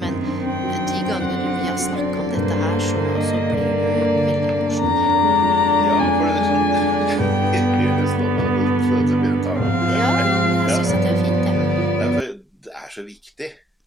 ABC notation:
X:1
M:6/8
L:1/16
Q:3/8=50
K:Gm
V:1 name="Violin"
z2 g4 ^f4 d2 | c4 e2 d6 | [K:Gphr] b6 a6 | g4 z8 |
f6 d6 |]
V:2 name="Viola"
C12 | B,12 | [K:Gphr] D12 | =B,12 |
C6 =B,6 |]
V:3 name="Grand piano"
^F,, D C ^F, D C F,, D C F, D C | G,, D B, D, D B, G,, D B, D, D B, | [K:Gphr] F,, D A, F, D A, F,, D A, F, D A, | G,, D =B, D, D B, G,, D B, D, D B, |
A,, F C A, F C G,, F =B, D, F B, |]
V:4 name="Cello" clef=bass
E,6 D,6- | D,12 | [K:Gphr] D,12- | D,12 |
F,12 |]